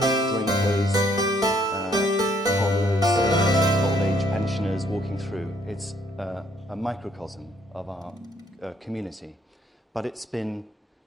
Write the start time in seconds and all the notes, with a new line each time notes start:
0.02 C4 E4 G4
0.47 G2 C5
0.94 G3 B4
1.18 G4
1.42 E4 A4
1.93 G3 G4
2.19 A4
2.46 G2 B4
3.02 D4 F4
3.16 C2
3.24 G2
3.31 E3
3.39 G3
3.46 C4
3.54 E4
3.62 C5